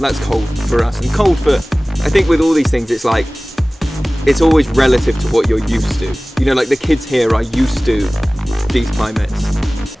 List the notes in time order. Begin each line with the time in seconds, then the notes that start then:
0.09 G#1, snare, open hi-hat
0.22 closed hi-hat, shaker
0.32 kick, snare, closed hi-hat, shaker
0.46 closed hi-hat, shaker
0.56 G#1, open hi-hat
0.68 closed hi-hat, shaker
0.79 kick, closed hi-hat, shaker
0.92 closed hi-hat, shaker
1.02 G#1, open hi-hat
1.15 closed hi-hat, shaker
1.25 kick, snare, closed hi-hat, shaker
1.38 G#1, closed hi-hat, shaker
1.49 open hi-hat
1.62 closed hi-hat, shaker
1.71 G#1, kick, closed hi-hat, shaker
1.85 G#1, closed hi-hat, shaker
1.95 open hi-hat
2.08 closed hi-hat, shaker
2.19 G#1, kick, snare, closed hi-hat, shaker
2.31 closed hi-hat, shaker
2.42 open hi-hat
2.55 closed hi-hat, shaker
2.65 kick, closed hi-hat, shaker
2.78 closed hi-hat, shaker
2.88 open hi-hat
3.01 closed hi-hat, shaker
3.12 kick, snare, closed hi-hat, shaker
3.25 closed hi-hat, shaker
3.35 open hi-hat
3.48 closed hi-hat, shaker
3.57 kick, closed hi-hat, shaker
3.71 closed hi-hat, shaker
3.81 G#1, kick, snare, open hi-hat
3.94 closed hi-hat, shaker
4.04 kick, snare, closed hi-hat, shaker
4.18 closed hi-hat, shaker
4.28 G#1, open hi-hat
4.41 closed hi-hat, shaker
4.51 G#1, kick, closed hi-hat, shaker
4.64 closed hi-hat, shaker
4.74 open hi-hat
4.87 G#1, closed hi-hat, shaker
4.98 kick, snare, closed hi-hat, shaker
5.11 closed hi-hat, shaker
5.21 open hi-hat
5.34 closed hi-hat, shaker
5.44 G#1, kick, closed hi-hat, shaker
5.57 G#1, closed hi-hat, shaker
5.67 open hi-hat
5.80 closed hi-hat, shaker
5.91 G#1, kick, snare, closed hi-hat, shaker
6.04 closed hi-hat, shaker
6.14 open hi-hat
6.27 closed hi-hat, shaker
6.37 kick, closed hi-hat, shaker
6.50 closed hi-hat, shaker
6.60 open hi-hat
6.73 closed hi-hat, shaker
6.84 kick, snare, closed hi-hat, shaker
6.97 closed hi-hat, shaker
7.07 open hi-hat
7.20 closed hi-hat, shaker
7.30 kick, closed hi-hat, shaker
7.43 closed hi-hat, shaker
7.53 G#1, snare, open hi-hat
7.66 closed hi-hat, shaker
7.77 kick, snare, closed hi-hat, shaker
7.90 closed hi-hat, shaker
8.00 G#1, open hi-hat
8.13 closed hi-hat, shaker
8.23 kick, closed hi-hat, shaker
8.36 closed hi-hat, shaker
8.46 G#1, open hi-hat
8.59 closed hi-hat, shaker
8.69 kick, snare, closed hi-hat, shaker
8.82 G#1, closed hi-hat, shaker
8.93 open hi-hat
9.06 closed hi-hat, shaker
9.16 G#1, kick, closed hi-hat, shaker
9.28 G#1, closed hi-hat, shaker
9.39 open hi-hat
9.52 closed hi-hat, shaker
9.63 G#1, kick, snare, closed hi-hat, shaker
9.76 closed hi-hat, shaker
9.86 open hi-hat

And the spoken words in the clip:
That's cold for us, and cold for. I think with all these things, it's like it's always relative to what you're used to. You know, like the kids here are used to these climates.